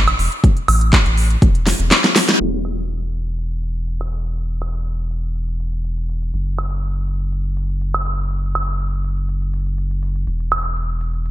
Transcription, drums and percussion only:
0.08 closed hi-hat, high woodblock
0.19 open hi-hat
0.32 closed hi-hat
0.44 kick, closed hi-hat
0.57 closed hi-hat
0.68 open hi-hat, high woodblock
0.81 closed hi-hat
0.93 kick, clap, closed hi-hat
1.06 closed hi-hat
1.17 open hi-hat
1.30 closed hi-hat
1.42 kick, closed hi-hat
1.55 closed hi-hat
1.67 snare, open hi-hat
1.80 closed hi-hat
1.91 snare, clap, closed hi-hat
2.04 snare, closed hi-hat
2.16 snare, open hi-hat
2.29 snare, closed hi-hat
2.65 open hi-hat, high woodblock
2.78 closed hi-hat
2.90 closed hi-hat
3.03 closed hi-hat
3.14 open hi-hat
3.27 closed hi-hat
3.39 closed hi-hat
3.52 closed hi-hat
3.63 open hi-hat
3.76 closed hi-hat
3.88 closed hi-hat
4.01 high woodblock
4.13 open hi-hat
4.26 closed hi-hat
4.37 closed hi-hat
4.50 closed hi-hat
4.62 open hi-hat, high woodblock
4.75 closed hi-hat
4.86 closed hi-hat
4.99 closed hi-hat
5.11 open hi-hat
5.24 closed hi-hat
5.36 closed hi-hat
5.49 closed hi-hat
5.60 open hi-hat
5.73 closed hi-hat
5.85 closed hi-hat
5.98 closed hi-hat
6.09 open hi-hat
6.22 closed hi-hat
6.34 closed hi-hat
6.47 closed hi-hat
6.58 open hi-hat, high woodblock
6.71 closed hi-hat
6.83 closed hi-hat
6.96 closed hi-hat
7.08 open hi-hat
7.21 closed hi-hat
7.32 closed hi-hat
7.45 closed hi-hat
7.57 open hi-hat
7.70 closed hi-hat
7.81 closed hi-hat
7.94 closed hi-hat, high woodblock
8.06 open hi-hat
8.19 closed hi-hat
8.31 closed hi-hat
8.44 closed hi-hat
8.55 open hi-hat, high woodblock
8.68 closed hi-hat
8.80 closed hi-hat
8.93 closed hi-hat
9.04 open hi-hat
9.17 closed hi-hat
9.29 closed hi-hat
9.42 closed hi-hat
9.54 open hi-hat
9.66 closed hi-hat
9.78 closed hi-hat
9.91 closed hi-hat
10.03 open hi-hat
10.16 closed hi-hat
10.27 closed hi-hat
10.40 closed hi-hat
10.52 open hi-hat, high woodblock
10.65 closed hi-hat
10.76 closed hi-hat
10.89 closed hi-hat
11.01 open hi-hat
11.14 closed hi-hat
11.26 closed hi-hat

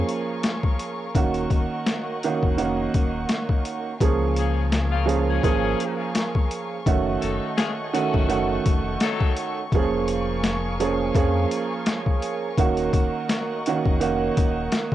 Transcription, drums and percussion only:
0.09 closed hi-hat
0.43 snare, closed hi-hat
0.63 kick
0.79 closed hi-hat
1.15 kick, closed hi-hat
1.34 closed hi-hat
1.50 kick, closed hi-hat
1.86 snare, closed hi-hat
2.23 closed hi-hat
2.43 kick
2.58 closed hi-hat
2.94 kick, closed hi-hat
3.29 snare, closed hi-hat
3.49 kick
3.65 closed hi-hat
4.01 kick, closed hi-hat
4.36 closed hi-hat
4.72 snare, closed hi-hat
5.09 closed hi-hat
5.43 kick, closed hi-hat
5.80 closed hi-hat
6.15 snare, closed hi-hat
6.35 kick
6.51 closed hi-hat
6.86 kick, closed hi-hat
7.22 closed hi-hat
7.58 snare, closed hi-hat
7.95 closed hi-hat
8.14 kick
8.30 closed hi-hat
8.66 kick, closed hi-hat
9.00 snare, closed hi-hat
9.21 kick
9.36 closed hi-hat
9.72 kick, closed hi-hat
10.08 closed hi-hat
10.44 snare, closed hi-hat
10.80 closed hi-hat
11.15 kick, closed hi-hat
11.51 closed hi-hat
11.86 snare, closed hi-hat
12.06 kick
12.22 closed hi-hat
12.58 kick, closed hi-hat
12.77 closed hi-hat
12.93 kick, closed hi-hat
13.29 snare, closed hi-hat
13.66 closed hi-hat
13.85 kick
14.01 closed hi-hat
14.37 kick, closed hi-hat
14.72 snare, closed hi-hat

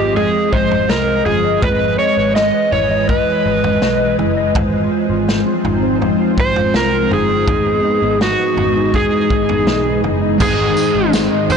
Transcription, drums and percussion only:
0.16 floor tom
0.53 kick
0.71 floor tom
0.89 snare
1.26 floor tom
1.62 kick, floor tom
2.36 snare
2.72 floor tom
3.09 kick, floor tom
3.64 floor tom
3.82 snare
4.19 floor tom
4.55 kick, floor tom
5.29 snare
5.65 floor tom
6.02 floor tom
6.38 kick
6.56 floor tom
6.74 snare
7.11 floor tom
7.48 kick, floor tom
8.21 snare
8.57 floor tom
8.94 kick, floor tom
9.30 kick
9.49 floor tom
9.67 snare
10.04 floor tom
10.40 kick, floor tom, crash, tambourine
10.77 tambourine
11.13 snare, tambourine
11.50 floor tom, tambourine

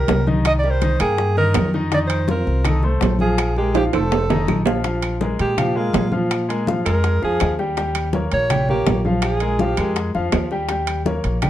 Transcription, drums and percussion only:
0.08 high bongo, low bongo, high conga, high timbale, low timbale
0.27 high bongo, high conga
0.45 high bongo, high conga, high timbale, claves
0.64 high bongo, high conga
0.82 high bongo, high conga, high timbale
1.00 high timbale, claves
1.18 high bongo, high conga
1.37 high bongo, high conga
1.54 high bongo, low bongo, high conga, high timbale, low timbale, claves
1.73 high bongo, high conga
1.91 high bongo, high conga, high timbale
2.10 high conga, high timbale, claves
2.28 high bongo, high conga
2.46 high bongo, high conga
2.65 high bongo, high conga, low conga, high timbale, claves
2.83 high bongo, high conga
3.01 high bongo, low bongo, high conga, high timbale, low timbale
3.19 high bongo, high conga
3.38 high bongo, high conga, high timbale, claves
3.56 high bongo, high conga
3.74 high bongo, high conga, high timbale
3.93 high timbale, claves
4.11 high bongo, high conga, low timbale
4.30 high bongo, high conga, low timbale
4.48 high bongo, high conga, claves
4.66 low bongo, low timbale
4.84 high bongo, high conga, high timbale
5.03 high conga, high timbale, claves
5.21 high bongo, high conga
5.39 high timbale
5.58 high bongo, high conga, low conga, high timbale, claves
5.76 high conga
5.93 high bongo, low bongo, high conga, high timbale, low timbale
6.12 high conga
6.30 high bongo, high conga, high timbale, claves
6.49 high conga, high timbale
6.67 high bongo, high conga
6.86 high bongo, high timbale, claves
7.04 high bongo, high conga, high timbale
7.23 high bongo, high conga
7.40 high bongo, low bongo, high conga, high timbale, claves
7.59 high bongo, high conga
7.77 high bongo, high conga, high timbale
7.95 high conga, high timbale, claves
8.13 high bongo, high conga
8.32 high timbale
8.50 high bongo, high conga, low conga, high timbale, claves
8.69 high conga, low conga
8.87 high bongo, low bongo, high conga, high timbale, low timbale
9.05 high conga
9.22 high bongo, high conga, high timbale, claves
9.40 high conga, high timbale
9.59 high bongo, high conga
9.77 high bongo, high conga, high timbale, claves
9.96 high bongo, high conga, high timbale
10.14 high bongo, high conga
10.32 high bongo, low bongo, high conga, high timbale, low timbale, claves
10.51 high bongo, high conga
10.69 high bongo, high conga, high timbale
10.87 high conga, high timbale, claves
11.06 high bongo, high conga
11.24 high timbale
11.42 high bongo, high conga, low conga, high timbale, claves

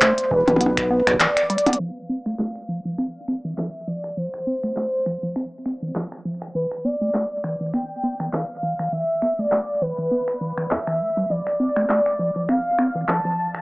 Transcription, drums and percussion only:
0.01 finger snap, kick, clap, closed hi-hat
0.18 closed hi-hat
0.31 kick
0.48 closed hi-hat, percussion blips
0.56 percussion blips
0.61 closed hi-hat
0.66 percussion blips
0.77 finger snap, kick, closed hi-hat
1.07 finger snap, closed hi-hat
1.14 kick
1.20 clap, closed hi-hat
1.37 finger snap, closed hi-hat
1.50 closed hi-hat
1.58 closed hi-hat
1.66 closed hi-hat, percussion blips
1.73 closed hi-hat
2.26 finger snap
2.39 clap
2.56 finger snap
2.98 finger snap
3.28 finger snap
3.58 finger snap, clap
4.04 finger snap
4.34 finger snap
4.63 finger snap
4.77 clap
5.06 finger snap
5.36 finger snap
5.66 finger snap
5.95 clap
6.12 finger snap
6.42 finger snap
6.71 finger snap
7.14 finger snap, clap
7.44 finger snap
7.74 finger snap
8.20 finger snap
8.33 clap
8.79 finger snap
9.22 finger snap
9.52 finger snap, clap
10.28 finger snap
10.58 finger snap
10.71 clap
10.87 finger snap
11.47 finger snap
11.76 finger snap
11.89 clap
12.06 finger snap
12.49 finger snap
12.79 finger snap
13.08 finger snap, clap
13.55 finger snap

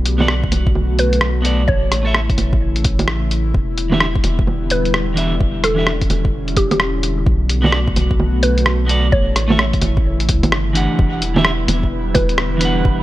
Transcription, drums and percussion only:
0.06 closed hi-hat
0.20 low bongo
0.28 cross-stick
0.44 kick
0.52 closed hi-hat, low bongo
0.67 kick
0.75 low bongo
0.99 closed hi-hat
1.13 closed hi-hat
1.21 cross-stick
1.45 closed hi-hat
1.68 kick
1.92 cross-stick, closed hi-hat
2.14 cross-stick
2.30 kick, closed hi-hat
2.38 closed hi-hat, low bongo
2.53 kick
2.76 closed hi-hat
2.84 kick, closed hi-hat
2.99 closed hi-hat, low bongo
3.08 cross-stick
3.31 closed hi-hat
3.54 kick
3.78 closed hi-hat
3.92 low bongo
4.00 cross-stick
4.15 kick
4.24 closed hi-hat, low bongo
4.39 kick
4.47 low bongo
4.70 closed hi-hat
4.85 closed hi-hat
4.94 cross-stick
5.17 closed hi-hat
5.41 kick
5.64 cross-stick, closed hi-hat
5.87 cross-stick
6.01 kick, closed hi-hat
6.10 closed hi-hat, low bongo
6.25 kick
6.48 closed hi-hat
6.57 kick, closed hi-hat
6.71 closed hi-hat, low bongo
6.80 cross-stick
7.03 closed hi-hat
7.26 kick
7.49 closed hi-hat
7.64 low bongo
7.72 cross-stick
7.88 kick
7.96 closed hi-hat, low bongo
8.11 kick
8.20 low bongo
8.43 closed hi-hat
8.58 closed hi-hat
8.66 cross-stick
8.89 closed hi-hat
9.12 kick
9.36 cross-stick, closed hi-hat
9.50 low bongo
9.59 cross-stick
9.73 kick, closed hi-hat
9.82 closed hi-hat, low bongo
9.97 kick
10.20 closed hi-hat
10.29 kick, closed hi-hat
10.43 closed hi-hat, low bongo
10.52 cross-stick
10.75 closed hi-hat
10.99 kick
11.22 closed hi-hat
11.36 low bongo
11.45 cross-stick
11.68 closed hi-hat, low bongo
11.83 kick
12.15 kick, closed hi-hat, low bongo
12.29 closed hi-hat
12.38 cross-stick
12.61 closed hi-hat
12.85 kick

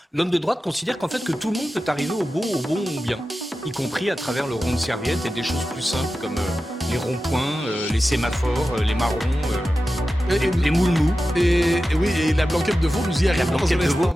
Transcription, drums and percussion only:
0.89 kick
1.11 open hi-hat
1.33 kick
1.55 open hi-hat
1.77 kick
1.99 open hi-hat
2.21 kick
2.43 open hi-hat
2.64 kick
2.86 open hi-hat
3.08 kick
3.30 open hi-hat
3.52 kick
3.74 open hi-hat
3.96 kick
4.18 open hi-hat
4.39 kick
4.62 open hi-hat
4.83 kick
5.05 open hi-hat
5.27 kick
5.49 open hi-hat
5.71 kick
5.93 open hi-hat
6.15 kick
6.37 open hi-hat
6.59 kick
6.80 open hi-hat
7.02 kick
7.24 open hi-hat
7.90 kick, closed hi-hat, crash
8.01 closed hi-hat
8.12 open hi-hat
8.23 closed hi-hat
8.34 kick, clap, closed hi-hat
8.45 closed hi-hat
8.56 open hi-hat
8.67 closed hi-hat
8.77 kick, closed hi-hat
8.89 clap, closed hi-hat
8.99 open hi-hat
9.10 closed hi-hat
9.21 kick, clap, closed hi-hat
9.32 closed hi-hat
9.43 open hi-hat
9.54 closed hi-hat
9.65 kick, closed hi-hat
9.76 closed hi-hat
9.87 open hi-hat
9.98 closed hi-hat
10.09 kick, clap, closed hi-hat
10.20 closed hi-hat
10.31 open hi-hat
10.42 closed hi-hat
10.53 kick, closed hi-hat
10.64 clap, closed hi-hat
10.75 open hi-hat
10.86 closed hi-hat
10.96 kick, clap, closed hi-hat
11.08 closed hi-hat
11.18 open hi-hat
11.29 closed hi-hat
11.40 kick, closed hi-hat
11.51 closed hi-hat
11.62 open hi-hat
11.73 closed hi-hat
11.84 kick, clap, closed hi-hat
11.95 closed hi-hat
12.06 open hi-hat
12.17 closed hi-hat
12.28 kick, closed hi-hat
12.39 clap, closed hi-hat
12.50 open hi-hat
12.61 closed hi-hat
12.72 kick, clap, closed hi-hat
12.83 closed hi-hat
12.94 open hi-hat
13.05 closed hi-hat
13.16 kick, closed hi-hat
13.26 closed hi-hat
13.37 open hi-hat
13.49 closed hi-hat
13.59 kick, clap, closed hi-hat
13.70 closed hi-hat
13.81 open hi-hat
13.92 closed hi-hat
14.03 kick, closed hi-hat

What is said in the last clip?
L'homme de droite considère qu'en fait, que tout le monde peut arriver au beau, au bon, au bien y compris à travers le rond de serviette et des choses plus simples comme euh, les ronds-points, euh, les sémaphores, euh, les marrons. les, moules mous. Et, oui, et la blanquette de veau, nous y arrivons dans un instant.